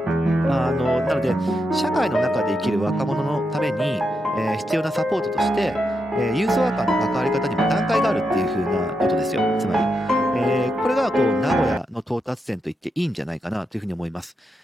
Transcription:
0.07 E2
0.26 E3
0.44 C#4
0.66 G#4
0.85 E5
1.07 C#5
1.28 F#2
1.48 F#3
1.70 D#4
1.92 A4
2.15 D#5
2.39 A4
2.63 G#2
2.87 D#3
3.11 D#4
3.34 G#4
3.58 C5
3.79 D#5
4.01 G#5
4.25 C6
4.47 G#5
4.70 D#5
4.96 C5
5.19 G#4
5.38 C#2 G#5
5.75 E5
6.12 G#4
6.48 B1 G#5
6.88 D#4 B5
7.24 G#4
7.58 A1 F#5
7.94 C#4 C#6
8.30 F#4
8.66 G#4
9.00 C#4 F#4
9.37 A2 F#5
9.74 G#1 G#5
10.09 C4 C6
10.42 G#4
10.78 A4
11.14 C4 G#4
11.50 D#2 G#5

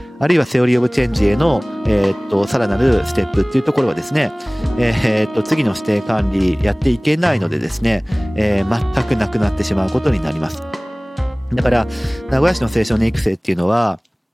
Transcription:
Already playing: F#3 A#3 C#4 D#4 F4 A#4
0.30 cross-stick, closed hi-hat
0.73 A#3, closed hi-hat
0.98 G#1
1.12 G#3 A#3
1.16 A#1 C4 D4, kick, closed hi-hat
1.22 D#4 F4
1.61 D#4, closed hi-hat
1.85 kick
2.04 cross-stick, closed hi-hat
2.42 E4
2.48 F4, closed hi-hat
2.72 C2
2.88 D#2, kick
2.92 closed hi-hat
3.34 G#4, kick, closed hi-hat
3.78 F4, cross-stick, closed hi-hat
4.21 closed hi-hat
4.46 F#1 D#4
4.59 G#3 A#3
4.64 G#1 C#4 D#4, kick, closed hi-hat
4.69 F#4
5.10 closed hi-hat
5.52 cross-stick, closed hi-hat
5.96 closed hi-hat
6.19 A#1, kick
6.39 C#2, closed hi-hat
6.61 kick
6.82 kick, closed hi-hat
7.26 G#2, cross-stick, closed hi-hat
7.69 G#1, closed hi-hat
8.09 D#2 F#3 A#3, kick
8.14 D#4, closed hi-hat
8.19 F5
8.51 F4
8.57 F#4, closed hi-hat
8.81 C#2, kick
9.00 F4, cross-stick, closed hi-hat
9.43 D#2 D#4, kick, closed hi-hat
9.88 closed hi-hat
10.09 kick
10.32 closed hi-hat
10.55 C#4
10.74 cross-stick, closed hi-hat
11.17 C2 C4, kick, closed hi-hat
11.56 G#3 A#3
11.60 C#2 A#3 C#4 D#4, kick, closed hi-hat
11.66 F4
12.04 kick, closed hi-hat
12.29 C2
12.48 cross-stick, closed hi-hat
12.91 C#2, closed hi-hat
13.15 kick

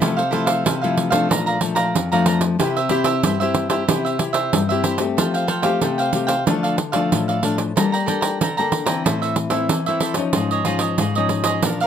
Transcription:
0.00 C3 F3 A3 E4 A4 C5 F5, pandeiro
0.17 A4 C5 F5, pandeiro
0.31 F3 A3 E4 A4 C5 F5, pandeiro
0.46 A4 C5 F5, pandeiro
0.65 C3 E4 A4 C5 F5, pandeiro
0.82 F3 A3 E4 A4 C5 F5, pandeiro
0.98 pandeiro
1.10 F3 A3 D4 A4 C5 F5, pandeiro
1.29 A#2 A4 D5 F5 A#5, pandeiro
1.46 D5 F5 A#5, pandeiro
1.61 F3 A3 D4, muted cavaquinho stroke, pandeiro
1.75 D5 F5 A#5, pandeiro
1.95 F2, pandeiro
2.12 F3 A3 D4 D5 F5 A#5, pandeiro
2.26 A4 D5 F5 A#5, pandeiro
2.41 muted cavaquinho stroke, pandeiro
2.59 C3 C4 E4 G4 C5 E5, pandeiro
2.76 G4 C5 E5, pandeiro
2.89 C4 E4 G4 C5 E5, pandeiro
3.04 G4 C5 E5, pandeiro
3.23 G2 E4 G4 C5 E5, pandeiro
3.40 C4 E4 G4 C5 E5, pandeiro
3.54 pandeiro
3.69 C4 E4 G4 C5 E5, pandeiro
3.88 C3 C4 E4 G4 C5 E5, pandeiro
4.05 G4 C5 E5, pandeiro
4.19 C4 E4 G4, muted cavaquinho stroke, pandeiro
4.33 G4 C5 E5, pandeiro
4.53 G2, pandeiro
4.69 C4 E4 G4 C5 E5, pandeiro
4.83 E4 G4 C5 E5, pandeiro
4.98 A3 C4 G4, muted cavaquinho stroke, pandeiro
5.17 F3 A4 C5 F5 G5, pandeiro
5.34 C5 F5 G5, pandeiro
5.47 A4 C5 F5 G5, pandeiro
5.62 A3 C4 G4 C5 F5 G5, pandeiro
5.81 C3 A4 C5 F5 G5, pandeiro
5.98 C5 F5 G5, pandeiro
6.13 A3 C4 G4, pandeiro
6.27 C5 F5 G5, pandeiro
6.46 D3 F3 A3 D4 A4 D5 F5, pandeiro
6.63 A4 D5 F5, pandeiro
6.77 muted cavaquinho stroke, pandeiro
6.92 F3 A3 D4 A4 D5 F5, pandeiro
7.12 A2, pandeiro
7.28 A4 D5 F5, pandeiro
7.43 F3 A3 D4 A4 D5 F5, pandeiro
7.58 muted cavaquinho stroke, pandeiro
7.76 G3 A#3 D4 A4 D5 G5 A#5, pandeiro
7.92 D5 G5 A#5, pandeiro
8.06 A#3 D4 A4 D5 G5 A#5, pandeiro
8.21 D5 G5 A#5, pandeiro
8.41 D3 A4 D5 G5 A#5, pandeiro
8.57 A#3 D4 A4 D5 G5 A#5, pandeiro
8.72 pandeiro
8.86 E3 C4 E4 D5 G5 A#5, pandeiro
9.04 A2 E4 A4 C5 E5, pandeiro
9.22 A4 C5 E5, pandeiro
9.36 muted cavaquinho stroke, pandeiro
9.50 E3 C4 E4 A4 C5 E5, pandeiro
9.69 E3, pandeiro
9.86 E3 C4 E4 A4 C5 E5, pandeiro
10.00 E4 A4 C5 E5, pandeiro
10.14 F3 C#4 D#4, muted cavaquinho stroke, pandeiro
10.33 G#2 F4 G#4 C#5 D#5, pandeiro
10.51 G#4 C#5 D#5, pandeiro
10.65 F3 C#4 D#4 F4 G#4 C#5 D#5, pandeiro
10.79 G#4 C#5 D#5, pandeiro
10.98 G#2 F4 G#4 C#5 D#5, pandeiro
11.15 F3 C#4 D#4 G#4 C#5 D#5, pandeiro
11.29 pandeiro
11.44 G#4 C#5 D#5, pandeiro
11.63 A#2 F3 A#3 D4 A#4 D5 F5, pandeiro
11.80 D5 F5, pandeiro

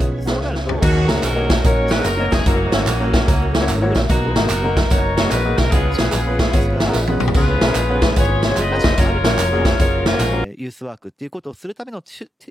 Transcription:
Already playing: F3 G#3 B3 C#4 F4 G#4
0.00 B1, kick, closed hi-hat
0.25 B3 C#4 F4 G#4, snare, closed hi-hat
0.41 C#2 B4 D#5 F5 G#5, snare
0.55 snare
0.66 G#4 C#5, floor tom
0.81 D#2 D#3 F#3 A#3 C#4 D#4 F#4 A#4, kick, crash, tambourine
1.07 A#3 C#4 D#4 F#4 A#4, snare, closed hi-hat, tambourine
1.23 B1 C#4 F#4 A#4, clap, closed hi-hat, tambourine
1.35 A#3 C#4 D#4 F#4 C#5
1.50 kick, snare, closed hi-hat, tambourine
1.64 A#1 A#3 C#4 D#4 F#4 A#4 C#5, kick, closed hi-hat, tambourine
1.91 B4, snare, closed hi-hat, tambourine
1.98 A#3 C#4 D#4 F#4 G#4
2.04 F#1 A#4, clap, closed hi-hat, tambourine
2.19 A#3 C#4 D#4 F#4 C#5
2.32 F1 G#4, kick, snare, closed hi-hat, tambourine
2.46 F#1 F#3 A#3 C#4 E4 F#4 A#4, kick, closed hi-hat, tambourine
2.72 G#1 A#3 C#4 E4 F#4 C#5, snare, closed hi-hat, tambourine
2.87 A#1 A#3 C#4 F#4, clap, closed hi-hat, tambourine
3.00 A#3 C#4 E4 F#4 A#4
3.14 kick, snare, closed hi-hat, tambourine
3.27 C#2 A#3 C#4 E4 F#4 A#4, kick, closed hi-hat, tambourine
3.54 snare, closed hi-hat, tambourine
3.61 A#3 C#4 E4 F#4 C#5
3.68 G#1, clap, closed hi-hat, tambourine
3.81 A#3 C#4 E4 F#4 C#5
3.95 A#1, kick, snare, closed hi-hat, tambourine
4.09 B1 B2 F#3 A#3 B3 D4 D#4 F#4 A#4, kick, closed hi-hat, tambourine
4.15 D#4
4.35 G#1 A#3 B3 D#4 F#4 A#4, snare, closed hi-hat, tambourine
4.50 F#1 D#4 F#4 A#4, clap, closed hi-hat, tambourine
4.63 A#3 B3 D#4 F#4 A#4
4.77 kick, snare, closed hi-hat, tambourine
4.90 F#1 A#3 B3 D#4 F#4 A#4 C#5, kick, closed hi-hat, tambourine
5.16 C#5, snare, closed hi-hat, tambourine
5.24 A#3 B3 D#4 F#4 G#4
5.31 A#1 B4, clap, closed hi-hat, tambourine
5.45 A#3 B3 D#4 F#4 G#4
5.58 B1 A#4, kick, snare, closed hi-hat, tambourine
5.71 C#2 C#3 G#3 B3 C#4 D#4 F4 G#4 B4, kick, closed hi-hat, tambourine
5.77 F4
5.98 B1 B3 C#4 F4 G#4 B4, snare, closed hi-hat, tambourine
6.12 A#1 B3 F4 G#4, clap, closed hi-hat, tambourine
6.27 B3 C#4 F4 G#4 B4
6.39 kick, snare, closed hi-hat, tambourine
6.53 G#1 B3 C#4 F4 G#4 C#5, kick, closed hi-hat, tambourine
6.80 G#5, snare, closed hi-hat, tambourine
6.88 B3 C#4 F4 G#4 A#4
6.94 A#1 D#5, snare, clap, tambourine
7.07 B3 C#4 F4 G#4 B4, high tom
7.20 B1, mid tom, tambourine
7.28 floor tom
7.34 C#2 C#3 B3 C#4 F4 G#4 B4 C#5, kick, tambourine, splash
7.61 B1 B3 C#4 F4 G#4 A#4, snare, closed hi-hat, tambourine
7.75 A#1, clap, closed hi-hat, tambourine
7.89 B3 C#4 F4 G#4 B4
8.02 kick, snare, closed hi-hat, tambourine
8.16 G#1 B3 C#4 F4 G#4 B4 C#5, kick, closed hi-hat, tambourine
8.43 snare, closed hi-hat, tambourine
8.51 B3 C#4 F4 G#4 C#5
8.56 F#1 G#4 D#5, clap, closed hi-hat, tambourine
8.60 B4
8.71 B3 C#4 F4 G#4 A#4
8.84 F1, kick, snare, closed hi-hat, tambourine
8.97 F#1 F#3 A#3 C#4 F4 F#4 A4 A#4 C#5, kick, closed hi-hat, tambourine
9.03 A#4
9.24 A#1 A#3 C#4 F4 F#4 A#4, snare, closed hi-hat, tambourine
9.38 F1, clap, closed hi-hat, tambourine
9.52 A#3 C#4 F4 F#4 G#4
9.65 kick, snare, closed hi-hat, tambourine
9.79 F#1 A#3 C#4 F4 F#4 G#4 A#4 C#5, kick, closed hi-hat, tambourine
10.06 C#4 F4 A#4, snare, closed hi-hat, tambourine
10.12 A#3 C#4 F4 F#4 C#5
10.19 A#1, clap, closed hi-hat, tambourine
10.32 A#3 C#4 F4 F#4 A#4

